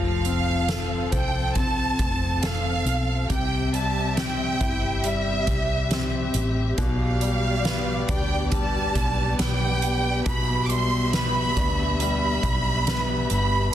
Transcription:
Already playing: fretless electric bass F1, grand piano F3, string section F3 C4 A4, violin section F5
0.25 grand piano C4, closed hi-hat
0.69 grand piano A4, snare, closed hi-hat
1.11 fretless electric bass C2, grand piano C5, violin section G5, kick, closed hi-hat
1.55 grand piano C4, violin section A5, kick, closed hi-hat
1.99 fretless electric bass F1, kick, closed hi-hat
2.43 grand piano A4, violin section F5, snare, closed hi-hat
2.85 fretless electric bass B1, closed hi-hat
3.30 fretless electric bass C2, grand piano C3, string section G4 E5, violin section G5, kick, closed hi-hat
3.73 grand piano G3, violin section A5, closed hi-hat
4.17 grand piano C4, violin section G5, snare, closed hi-hat
4.61 fretless electric bass G1, grand piano E4, kick, closed hi-hat
5.04 grand piano G3, violin section E5, closed hi-hat
5.47 fretless electric bass C2, kick, closed hi-hat
5.91 grand piano C4, snare, closed hi-hat
6.34 fretless electric bass A1, closed hi-hat
6.76 fretless electric bass B1, grand piano B2, string section B3 D5, violin section F5, kick, closed hi-hat
7.21 grand piano G3, closed hi-hat
7.65 grand piano B3, snare, closed hi-hat
8.09 fretless electric bass D2, grand piano D4, violin section G5, kick, closed hi-hat
8.52 grand piano G3, violin section A5, kick, closed hi-hat
8.95 fretless electric bass B1, kick, closed hi-hat
9.39 fretless electric bass B1, grand piano B3, violin section G5, snare, closed hi-hat
9.82 closed hi-hat
10.26 fretless electric bass B1, grand piano B2, string section E5, violin section B5, kick, closed hi-hat
10.65 violin section D6
10.69 grand piano G3, violin section C6, closed hi-hat
11.13 grand piano B3, violin section B5, snare, closed hi-hat
11.57 fretless electric bass D2, grand piano D4, kick, closed hi-hat
12.00 grand piano G3, violin section B5, closed hi-hat
12.43 fretless electric bass B1, kick, closed hi-hat
12.87 grand piano B3, snare, closed hi-hat
13.30 fretless electric bass G1, violin section B5, closed hi-hat

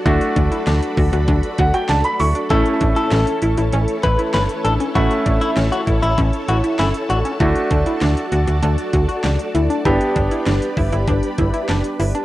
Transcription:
Already playing: string machine F#4 A4 D5
0.06 fm bass D2, grand piano A3 D4 F#4, synth arpeggio sound E4, string machine B5, kick, closed hi-hat
0.21 closed hi-hat
0.36 fm bass D2, synth arpeggio sound D4, kick, closed hi-hat
0.52 synth arpeggio sound E4, closed hi-hat
0.67 fm bass D2, synth arpeggio sound D4, snare, closed hi-hat
0.82 closed hi-hat
0.97 fm bass D2, synth arpeggio sound F#4, kick, open hi-hat
1.13 fm bass D2, synth arpeggio sound F#4, closed hi-hat
1.28 fm bass D2, synth arpeggio sound D4, kick, closed hi-hat
1.43 closed hi-hat
1.58 fm bass D2, synth arpeggio sound F#4, grand piano F#5, kick, closed hi-hat
1.74 synth arpeggio sound F#4, grand piano G5, closed hi-hat
1.89 fm bass C#2, synth arpeggio sound D4, grand piano A5, snare, closed hi-hat
2.04 grand piano B5, closed hi-hat
2.20 fm bass D2, synth arpeggio sound E4, grand piano C#6, open hi-hat
2.35 synth arpeggio sound D4, closed hi-hat
2.50 fm bass A1, grand piano A3 C#4 E4, synth arpeggio sound E4, string machine E4 C#5 A5, clean electric guitar A4, kick, closed hi-hat
2.66 closed hi-hat
2.81 fm bass A1, synth arpeggio sound D4, kick, closed hi-hat
2.96 synth arpeggio sound E4, clean electric guitar A4, closed hi-hat
3.12 fm bass A1, synth arpeggio sound C#4, snare, closed hi-hat
3.27 closed hi-hat
3.42 fm bass A1, synth arpeggio sound E4, closed hi-hat
3.58 fm bass A1, synth arpeggio sound E4, closed hi-hat
3.73 fm bass A1, synth arpeggio sound C#4, closed hi-hat
3.88 closed hi-hat
4.03 fm bass A1, synth arpeggio sound E4, clean electric guitar B4, kick, closed hi-hat
4.19 synth arpeggio sound E4, closed hi-hat
4.34 fm bass G1, synth arpeggio sound C#4, clean electric guitar B4, snare, closed hi-hat
4.49 closed hi-hat
4.65 fm bass A1, synth arpeggio sound D4, clean electric guitar A4, closed hi-hat
4.80 synth arpeggio sound C#4, closed hi-hat
4.95 fm bass A1, grand piano A3 C#4 E4, synth arpeggio sound E4, clean electric guitar F#4, kick, closed hi-hat
5.11 closed hi-hat
5.26 fm bass A1, synth arpeggio sound D4, kick, closed hi-hat
5.41 synth arpeggio sound E4, clean electric guitar E4, closed hi-hat
5.57 fm bass A1, synth arpeggio sound C#4, snare, closed hi-hat
5.72 clean electric guitar F#4, closed hi-hat
5.87 fm bass A1, synth arpeggio sound E4, kick, closed hi-hat
6.03 fm bass A1, clean electric guitar E4, synth arpeggio sound E4, closed hi-hat
6.18 fm bass A1, synth arpeggio sound C#4, kick, closed hi-hat
6.33 closed hi-hat
6.48 fm bass A1, synth arpeggio sound E4, clean electric guitar F#4, closed hi-hat
6.64 synth arpeggio sound E4, closed hi-hat
6.79 fm bass G1, synth arpeggio sound C#4, clean electric guitar E4, snare, closed hi-hat
6.94 closed hi-hat
7.10 fm bass A1, synth arpeggio sound D4, clean electric guitar F#4, closed hi-hat
7.25 synth arpeggio sound C#4, closed hi-hat
7.40 fm bass D2, grand piano A3 D4 F#4, synth arpeggio sound E4, string machine F#4 D5, kick, closed hi-hat
7.56 closed hi-hat
7.71 fm bass D2, synth arpeggio sound D4, kick, closed hi-hat
7.86 synth arpeggio sound E4, closed hi-hat
8.01 fm bass D2, synth arpeggio sound D4, snare, closed hi-hat
8.17 closed hi-hat
8.32 fm bass D2, synth arpeggio sound F#4, closed hi-hat
8.47 fm bass D2, synth arpeggio sound F#4, closed hi-hat
8.63 fm bass D2, synth arpeggio sound D4, closed hi-hat
8.78 closed hi-hat
8.93 fm bass D2, synth arpeggio sound F#4, kick, closed hi-hat
9.09 synth arpeggio sound F#4, closed hi-hat
9.24 fm bass C#2, synth arpeggio sound D4, snare, closed hi-hat
9.39 closed hi-hat
9.55 fm bass D2, synth arpeggio sound E4, closed hi-hat
9.70 synth arpeggio sound D4, closed hi-hat
9.85 fm bass G1, grand piano B3 D4 G4, synth arpeggio sound E4, string machine G4 B4 B5, kick, closed hi-hat
10.01 closed hi-hat
10.16 fm bass G1, synth arpeggio sound D4, kick, closed hi-hat
10.31 synth arpeggio sound E4, closed hi-hat
10.46 fm bass G1, synth arpeggio sound D4, snare, closed hi-hat
10.62 closed hi-hat
10.77 fm bass G1, synth arpeggio sound E4, kick, open hi-hat
10.92 fm bass G1, synth arpeggio sound E4, closed hi-hat
11.08 fm bass G1, synth arpeggio sound D4, kick, closed hi-hat
11.23 closed hi-hat
11.38 fm bass G1, synth arpeggio sound E4, kick, closed hi-hat
11.54 synth arpeggio sound E4, closed hi-hat
11.69 fm bass F#1, synth arpeggio sound D4, snare, closed hi-hat
11.84 closed hi-hat
11.99 fm bass G1, synth arpeggio sound E4, open hi-hat
12.15 synth arpeggio sound D4, closed hi-hat

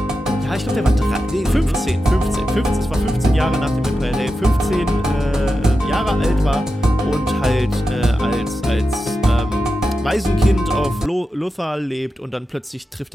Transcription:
Already playing: nylon-string guitar D#3 G#3 C4
0.09 upright bass D#2, pandeiro, tamborim, high agogo, maracas
0.25 upright bass G#1, nylon-string guitar G#2 D#3 G#3 C4, pandeiro, tamborim, low agogo, maracas, surdo
0.42 pandeiro, maracas
0.55 pandeiro
0.68 upright bass D#2, nylon-string guitar D#3 G#3 C4, pandeiro, tamborim, maracas
0.85 upright bass D#2, nylon-string guitar D#3, pandeiro, tamborim, maracas, surdo
1.00 upright bass C2, nylon-string guitar D#3 G#3 C4, pandeiro, high agogo, maracas
1.14 upright bass D#2, pandeiro, tamborim, high agogo, maracas
1.28 upright bass F2, pandeiro, maracas
1.45 upright bass F1, nylon-string guitar F2 D#3 G#3 C4, pandeiro, maracas, surdo
1.62 pandeiro, maracas
1.73 nylon-string guitar D#3 G#3 C4, pandeiro, tamborim, low agogo
1.88 upright bass F2, pandeiro, maracas
2.04 upright bass F1, nylon-string guitar C3, pandeiro, tamborim, high agogo, maracas, surdo
2.20 nylon-string guitar D#3 G#3 C4, pandeiro, tamborim, maracas
2.34 pandeiro, high agogo
2.48 upright bass C2, nylon-string guitar D#3 G#3 C4, pandeiro, tamborim, high agogo, maracas
2.65 upright bass F1, nylon-string guitar F2 D#3 G#3 C4, pandeiro, tamborim, low agogo, maracas, surdo
2.81 pandeiro, maracas
2.94 nylon-string guitar D#3 G#3 C4, pandeiro, maracas, surdo
3.08 upright bass C2, pandeiro, tamborim, maracas
3.24 upright bass C2, nylon-string guitar C3, pandeiro, tamborim, maracas, surdo
3.39 nylon-string guitar D#3 G#3 C4, pandeiro, high agogo, maracas
3.54 pandeiro, tamborim, high agogo, maracas
3.67 upright bass C2, pandeiro, maracas
3.84 upright bass F1, nylon-string guitar F2 D#3 G#3 C#4, pandeiro, maracas, surdo
4.00 pandeiro, maracas
4.12 nylon-string guitar D#3 G#3 C#4, pandeiro, tamborim, low agogo
4.27 upright bass F2, pandeiro, maracas
4.44 upright bass F1, nylon-string guitar F2, pandeiro, tamborim, high agogo, maracas, surdo
4.60 nylon-string guitar D#3 G#3 C#4, pandeiro, tamborim, maracas
4.73 pandeiro, high agogo
4.87 upright bass G#1, nylon-string guitar D#3 G#3 C#4, pandeiro, tamborim, high agogo, maracas
5.04 upright bass F1, nylon-string guitar F2 D#3 G#3 C#4, pandeiro, tamborim, low agogo, maracas, surdo
5.20 pandeiro, maracas
5.33 nylon-string guitar D#3 G#3 C#4, pandeiro, maracas
5.46 upright bass G#1, pandeiro, tamborim, maracas
5.64 upright bass G#1, nylon-string guitar F2, pandeiro, tamborim, maracas, surdo
5.79 nylon-string guitar D#3 G#3 C#4, pandeiro, high agogo, maracas
5.93 pandeiro, tamborim, high agogo
6.07 upright bass G#1, nylon-string guitar D#3 G#3 C4, pandeiro, maracas
6.23 upright bass G#1, nylon-string guitar G#2, pandeiro, maracas, surdo
6.40 pandeiro, maracas
6.52 nylon-string guitar D#3 G#3 C4, pandeiro, tamborim, low agogo, maracas
6.66 upright bass G#2, pandeiro, maracas
6.83 upright bass G#1, nylon-string guitar D#3, pandeiro, tamborim, high agogo, maracas, surdo
6.99 nylon-string guitar D#3 G#3 C4, pandeiro, tamborim, maracas
7.13 pandeiro, high agogo
7.26 upright bass D#2, nylon-string guitar D#3 G#3 C4, pandeiro, tamborim, high agogo, maracas
7.43 upright bass G#1, nylon-string guitar G#2 D#3 G#3 C4, pandeiro, tamborim, low agogo, maracas, surdo
7.59 pandeiro, maracas
7.72 nylon-string guitar D#3 G#3 C4, pandeiro
7.86 upright bass D#2, pandeiro, tamborim, maracas
8.03 upright bass D#2, nylon-string guitar D#3, pandeiro, tamborim, maracas, surdo
8.19 nylon-string guitar D#3 G#3 C4, pandeiro, high agogo, maracas
8.32 pandeiro, tamborim, high agogo
8.46 upright bass C2, pandeiro, maracas
8.63 upright bass C#2, nylon-string guitar C#3 G#3 D#4 F4, pandeiro, maracas, surdo
8.79 pandeiro, maracas
8.93 pandeiro, tamborim, low agogo
9.05 upright bass C#3, nylon-string guitar G#3 D#4 F4, pandeiro, maracas
9.23 upright bass C#2, nylon-string guitar G#2, pandeiro, tamborim, high agogo, maracas, surdo
9.39 pandeiro, tamborim, maracas
9.51 nylon-string guitar G#3 D#4 F4, pandeiro, high agogo
9.66 upright bass G#1, pandeiro, tamborim, high agogo, maracas
9.82 upright bass C#2, nylon-string guitar C#3 G#3 D#4 F4, pandeiro, tamborim, low agogo, maracas, surdo
9.98 pandeiro, maracas
10.11 pandeiro, maracas
10.25 upright bass G#1, nylon-string guitar G#3 D#4 F4, pandeiro, tamborim, maracas
10.42 upright bass G#1, nylon-string guitar G#2, pandeiro, tamborim, maracas, surdo
10.58 pandeiro, high agogo, maracas
10.70 upright bass G#1, nylon-string guitar G#3 D#4 F4, pandeiro, tamborim, high agogo, maracas
10.84 upright bass A#1, pandeiro, maracas
11.01 upright bass A#1, nylon-string guitar A#2 G#3 C#4 F4, pandeiro, maracas, surdo

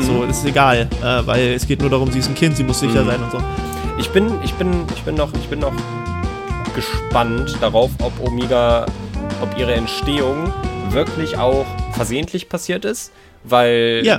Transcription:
0.02 fingered electric bass A#1, reed electric piano D3 A#3 F4, tenor saxophone D4, kick, snare, closed hi-hat, tambourine
0.16 snare
0.29 reed electric piano D3 A#3 E4, kick, closed hi-hat, tambourine
0.36 fingered electric bass A#1, reed electric piano F4
0.46 snare, clap, closed hi-hat, tambourine
0.74 fingered electric bass C2, closed hi-hat, tambourine
0.91 fingered electric bass A#1, kick, snare, closed hi-hat
1.18 kick, closed hi-hat, tambourine
1.27 fingered electric bass A#1
1.35 snare, clap, closed hi-hat, tambourine
1.62 fingered electric bass D2, kick, closed hi-hat, tambourine
1.79 fingered electric bass D#2, reed electric piano D#3 A#3 G4, kick, snare, closed hi-hat, tambourine
1.94 snare
2.06 reed electric piano D#3 A#3 F4, tenor saxophone D#4, kick, closed hi-hat, tambourine
2.13 fingered electric bass D#2, reed electric piano G4
2.24 fingered electric bass D#3, snare, clap, closed hi-hat, tambourine
2.51 fingered electric bass A#1, closed hi-hat, tambourine
2.68 tenor saxophone G4, kick, snare, closed hi-hat, tambourine
2.95 fingered electric bass D#2, kick, closed hi-hat, tambourine
3.04 fingered electric bass C2, tenor saxophone F4
3.11 snare, clap, closed hi-hat, tambourine
3.39 fingered electric bass C#2, tenor saxophone G4, kick, closed hi-hat, tambourine
3.49 fingered electric bass D2
3.57 fingered electric bass D#2, reed electric piano D#3 A#3 G4, tenor saxophone G4, kick, snare, closed hi-hat, tambourine
3.70 snare
3.84 reed electric piano D#3 A#3 G4, tenor saxophone A4, kick, closed hi-hat
3.93 fingered electric bass D#2
4.01 tenor saxophone A#4, snare, clap, closed hi-hat, tambourine
4.28 fingered electric bass F2, tenor saxophone G4, closed hi-hat, tambourine
4.45 fingered electric bass D#2, kick, snare, closed hi-hat, tambourine
4.72 kick, closed hi-hat, tambourine
4.82 fingered electric bass D#2
4.89 fingered electric bass A#1, snare, clap, closed hi-hat, tambourine
5.17 fingered electric bass D#3, kick, closed hi-hat, tambourine
5.33 fingered electric bass A#1, reed electric piano D3 A#3 F4, kick, snare, closed hi-hat, tambourine
5.60 reed electric piano D3 A#3 F4, tenor saxophone F4, kick, closed hi-hat
5.70 fingered electric bass A#1
5.78 fingered electric bass A#2, snare, clap, closed hi-hat, tambourine
6.06 fingered electric bass F2, closed hi-hat, tambourine
6.23 tenor saxophone G4, kick, snare, closed hi-hat, tambourine
6.50 fingered electric bass D2, tenor saxophone F4, kick, closed hi-hat, tambourine
6.58 fingered electric bass A#1
6.66 fingered electric bass A1, tenor saxophone A4, snare, clap, closed hi-hat, tambourine
6.93 fingered electric bass G#1, kick, closed hi-hat, tambourine
7.02 fingered electric bass A1
7.11 fingered electric bass A#1, reed electric piano D3 A#3 F4, tenor saxophone A#4, kick, snare, closed hi-hat, tambourine
7.37 reed electric piano D3 A#3 D4, kick, closed hi-hat
7.46 fingered electric bass A#1
7.55 snare, clap, closed hi-hat, tambourine
7.82 fingered electric bass C2, closed hi-hat, tambourine
7.99 fingered electric bass A#1, kick, snare, closed hi-hat, tambourine
8.26 reed electric piano A#5, kick, closed hi-hat, tambourine
8.34 fingered electric bass A#1
8.42 reed electric piano F5, snare, clap, closed hi-hat, tambourine
8.70 fingered electric bass F#1, kick, closed hi-hat, tambourine
8.87 fingered electric bass G1, reed electric piano G3 A#3 A4, kick, snare, closed hi-hat, tambourine
9.01 snare
9.14 reed electric piano G3 A#3 D4, tenor saxophone D4, kick, closed hi-hat
9.22 fingered electric bass G1
9.30 fingered electric bass G2, snare, clap, closed hi-hat, tambourine
9.57 fingered electric bass D2, closed hi-hat, tambourine
9.75 tenor saxophone G4, kick, snare, closed hi-hat, tambourine
10.02 fingered electric bass A#1, kick, closed hi-hat, tambourine
10.10 fingered electric bass G1, tenor saxophone F4
10.17 fingered electric bass F1, snare, clap, closed hi-hat, tambourine
10.46 fingered electric bass E1, tenor saxophone G4, kick, closed hi-hat, tambourine
10.55 fingered electric bass F1
10.62 fingered electric bass F#1, reed electric piano E3 A#3 F#4, tenor saxophone F#4, kick, snare, closed hi-hat, tambourine
10.78 snare
10.89 reed electric piano E3 A#3 F#4, tenor saxophone G#4, kick, closed hi-hat, tambourine
10.98 fingered electric bass F#1
11.07 tenor saxophone A#4, snare, clap, closed hi-hat, tambourine
11.34 fingered electric bass G#1, tenor saxophone F#4, closed hi-hat, tambourine
11.50 fingered electric bass F#1, kick, snare, closed hi-hat, tambourine
11.65 fingered electric bass F#1
11.78 kick, closed hi-hat, tambourine
11.87 fingered electric bass G#1
11.94 fingered electric bass A#1, snare, clap, closed hi-hat, tambourine
12.23 fingered electric bass A#1, kick, closed hi-hat, tambourine

